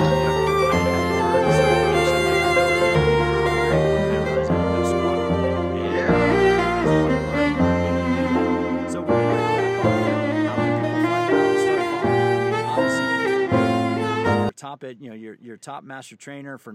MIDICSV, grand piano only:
0, 0, Header, 1, 2, 480
1, 0, Start_track
1, 0, Key_signature, -2, "major"
1, 0, Tempo, 493016
1, 1421, Time_signature, 6, 3, 24, 8
1, 2873, Tempo, 522193
1, 5753, Tempo, 501253
1, 7193, Tempo, 493421
1, 13910, End_track
2, 0, Start_track
2, 0, Title_t, "Grand piano"
2, 0, Program_c, 0, 0
2, 0, Control_c, 0, 64, 127
2, 0, Note_on_c, 0, 39, 69
2, 11, Control_c, 0, 64, 0
2, 108, Note_on_c, 0, 72, 51
2, 173, Control_c, 0, 64, 127
2, 231, Note_on_c, 0, 67, 51
2, 301, Note_off_c, 0, 72, 0
2, 348, Note_on_c, 0, 69, 47
2, 421, Note_off_c, 0, 67, 0
2, 468, Note_off_c, 0, 69, 0
2, 474, Note_on_c, 0, 67, 59
2, 605, Note_on_c, 0, 72, 53
2, 661, Note_off_c, 0, 67, 0
2, 679, Note_off_c, 0, 39, 0
2, 712, Note_on_c, 0, 41, 60
2, 715, Note_off_c, 0, 72, 0
2, 724, Control_c, 0, 64, 0
2, 834, Note_on_c, 0, 72, 52
2, 860, Control_c, 0, 64, 127
2, 948, Note_on_c, 0, 65, 49
2, 1019, Note_off_c, 0, 72, 0
2, 1074, Note_on_c, 0, 67, 51
2, 1136, Note_off_c, 0, 65, 0
2, 1187, Note_off_c, 0, 67, 0
2, 1193, Note_on_c, 0, 65, 48
2, 1303, Note_on_c, 0, 72, 62
2, 1379, Note_off_c, 0, 65, 0
2, 1403, Note_off_c, 0, 41, 0
2, 1422, Note_off_c, 0, 72, 0
2, 1424, Note_on_c, 0, 39, 73
2, 1439, Control_c, 0, 64, 0
2, 1537, Note_on_c, 0, 72, 59
2, 1605, Control_c, 0, 64, 127
2, 1657, Note_on_c, 0, 65, 57
2, 1733, Note_off_c, 0, 72, 0
2, 1779, Note_on_c, 0, 67, 58
2, 1853, Note_off_c, 0, 65, 0
2, 1894, Note_on_c, 0, 65, 59
2, 1902, Note_off_c, 0, 67, 0
2, 2014, Note_on_c, 0, 72, 54
2, 2092, Note_off_c, 0, 65, 0
2, 2127, Note_on_c, 0, 65, 62
2, 2212, Note_off_c, 0, 72, 0
2, 2254, Note_on_c, 0, 67, 50
2, 2328, Note_off_c, 0, 65, 0
2, 2380, Note_off_c, 0, 67, 0
2, 2380, Note_on_c, 0, 65, 64
2, 2495, Note_on_c, 0, 72, 67
2, 2576, Note_off_c, 0, 65, 0
2, 2622, Note_on_c, 0, 65, 54
2, 2695, Note_off_c, 0, 72, 0
2, 2739, Note_on_c, 0, 72, 68
2, 2820, Note_off_c, 0, 65, 0
2, 2835, Note_off_c, 0, 39, 0
2, 2867, Note_off_c, 0, 72, 0
2, 2873, Note_on_c, 0, 38, 71
2, 2890, Control_c, 0, 64, 0
2, 2981, Note_on_c, 0, 70, 55
2, 3056, Control_c, 0, 64, 127
2, 3097, Note_on_c, 0, 65, 56
2, 3173, Note_off_c, 0, 70, 0
2, 3221, Note_on_c, 0, 67, 49
2, 3291, Note_off_c, 0, 65, 0
2, 3333, Note_on_c, 0, 65, 59
2, 3341, Note_off_c, 0, 67, 0
2, 3450, Note_on_c, 0, 70, 56
2, 3528, Note_off_c, 0, 65, 0
2, 3559, Note_off_c, 0, 38, 0
2, 3561, Note_on_c, 0, 39, 65
2, 3575, Note_off_c, 0, 70, 0
2, 3599, Control_c, 0, 64, 0
2, 3696, Note_on_c, 0, 67, 53
2, 3733, Control_c, 0, 64, 127
2, 3806, Note_on_c, 0, 55, 50
2, 3891, Note_off_c, 0, 67, 0
2, 3929, Note_on_c, 0, 57, 41
2, 4006, Note_off_c, 0, 55, 0
2, 4056, Note_off_c, 0, 57, 0
2, 4056, Note_on_c, 0, 67, 42
2, 4172, Note_on_c, 0, 72, 50
2, 4255, Note_off_c, 0, 67, 0
2, 4275, Note_off_c, 0, 39, 0
2, 4293, Note_on_c, 0, 41, 63
2, 4301, Note_off_c, 0, 72, 0
2, 4325, Control_c, 0, 64, 0
2, 4423, Note_on_c, 0, 70, 42
2, 4477, Control_c, 0, 64, 127
2, 4549, Note_on_c, 0, 65, 47
2, 4621, Note_off_c, 0, 70, 0
2, 4670, Note_on_c, 0, 67, 41
2, 4745, Note_off_c, 0, 65, 0
2, 4789, Note_on_c, 0, 65, 43
2, 4793, Note_off_c, 0, 67, 0
2, 4914, Note_on_c, 0, 70, 41
2, 4984, Note_off_c, 0, 65, 0
2, 5006, Note_off_c, 0, 41, 0
2, 5029, Note_on_c, 0, 41, 53
2, 5035, Note_off_c, 0, 70, 0
2, 5053, Control_c, 0, 64, 0
2, 5156, Note_on_c, 0, 72, 44
2, 5197, Control_c, 0, 64, 127
2, 5274, Note_on_c, 0, 65, 43
2, 5348, Note_off_c, 0, 72, 0
2, 5401, Note_on_c, 0, 67, 33
2, 5467, Note_off_c, 0, 65, 0
2, 5516, Note_on_c, 0, 65, 36
2, 5519, Note_off_c, 0, 67, 0
2, 5646, Note_on_c, 0, 72, 44
2, 5706, Note_off_c, 0, 65, 0
2, 5728, Note_off_c, 0, 41, 0
2, 5749, Note_on_c, 0, 58, 56
2, 5754, Note_on_c, 0, 34, 71
2, 5757, Note_on_c, 0, 65, 57
2, 5758, Note_off_c, 0, 72, 0
2, 5764, Note_on_c, 0, 70, 51
2, 5770, Control_c, 0, 64, 0
2, 5912, Control_c, 0, 64, 127
2, 6431, Note_off_c, 0, 58, 0
2, 6436, Note_off_c, 0, 65, 0
2, 6439, Note_off_c, 0, 70, 0
2, 6451, Note_off_c, 0, 34, 0
2, 6476, Note_on_c, 0, 58, 49
2, 6482, Note_on_c, 0, 39, 62
2, 6485, Note_on_c, 0, 67, 50
2, 6490, Note_on_c, 0, 70, 53
2, 6492, Control_c, 0, 64, 0
2, 6649, Control_c, 0, 64, 127
2, 7157, Note_off_c, 0, 58, 0
2, 7161, Note_off_c, 0, 67, 0
2, 7164, Note_off_c, 0, 70, 0
2, 7177, Note_off_c, 0, 39, 0
2, 7199, Note_on_c, 0, 41, 73
2, 7211, Control_c, 0, 64, 0
2, 7399, Control_c, 0, 64, 127
2, 7900, Note_off_c, 0, 41, 0
2, 7935, Note_on_c, 0, 63, 45
2, 7937, Note_on_c, 0, 65, 46
2, 7941, Note_on_c, 0, 69, 58
2, 8615, Note_off_c, 0, 63, 0
2, 8616, Note_off_c, 0, 65, 0
2, 8618, Note_off_c, 0, 69, 0
2, 8652, Note_on_c, 0, 62, 44
2, 8654, Note_on_c, 0, 46, 70
2, 8663, Note_on_c, 0, 65, 51
2, 8665, Control_c, 0, 64, 0
2, 8667, Note_on_c, 0, 70, 53
2, 8800, Control_c, 0, 64, 127
2, 9336, Note_off_c, 0, 62, 0
2, 9342, Note_off_c, 0, 65, 0
2, 9344, Note_off_c, 0, 70, 0
2, 9354, Note_off_c, 0, 46, 0
2, 9377, Note_on_c, 0, 45, 63
2, 9380, Note_on_c, 0, 63, 47
2, 9385, Note_on_c, 0, 65, 44
2, 9391, Control_c, 0, 64, 0
2, 9392, Note_on_c, 0, 72, 43
2, 9564, Control_c, 0, 64, 127
2, 10056, Note_off_c, 0, 63, 0
2, 10058, Note_off_c, 0, 65, 0
2, 10061, Note_off_c, 0, 72, 0
2, 10071, Note_off_c, 0, 45, 0
2, 10101, Note_on_c, 0, 46, 62
2, 10109, Control_c, 0, 64, 0
2, 10291, Control_c, 0, 64, 127
2, 10788, Note_off_c, 0, 46, 0
2, 10818, Note_on_c, 0, 62, 53
2, 10820, Note_on_c, 0, 65, 50
2, 10828, Note_on_c, 0, 70, 56
2, 11491, Note_off_c, 0, 62, 0
2, 11493, Note_off_c, 0, 65, 0
2, 11497, Note_off_c, 0, 70, 0
2, 11524, Note_on_c, 0, 46, 70
2, 11540, Control_c, 0, 64, 0
2, 11674, Control_c, 0, 64, 127
2, 12216, Note_off_c, 0, 46, 0
2, 12230, Note_on_c, 0, 60, 44
2, 12238, Note_on_c, 0, 64, 52
2, 12239, Note_on_c, 0, 72, 54
2, 12912, Note_off_c, 0, 60, 0
2, 12916, Note_off_c, 0, 64, 0
2, 12916, Note_off_c, 0, 72, 0
2, 12957, Note_on_c, 0, 45, 60
2, 12957, Note_on_c, 0, 60, 46
2, 12963, Note_on_c, 0, 65, 51
2, 12970, Note_on_c, 0, 72, 47
2, 12974, Control_c, 0, 64, 0
2, 13116, Control_c, 0, 64, 127
2, 13636, Note_off_c, 0, 60, 0
2, 13639, Note_off_c, 0, 65, 0
2, 13642, Note_off_c, 0, 72, 0
2, 13653, Note_off_c, 0, 45, 0
2, 13682, Note_on_c, 0, 44, 61
2, 13686, Note_on_c, 0, 58, 43
2, 13690, Note_on_c, 0, 65, 45
2, 13691, Control_c, 0, 64, 0
2, 13693, Note_on_c, 0, 74, 44
2, 13847, Control_c, 0, 64, 127
2, 13910, Note_off_c, 0, 44, 0
2, 13910, Note_off_c, 0, 58, 0
2, 13910, Note_off_c, 0, 65, 0
2, 13910, Note_off_c, 0, 74, 0
2, 13910, End_track
0, 0, End_of_file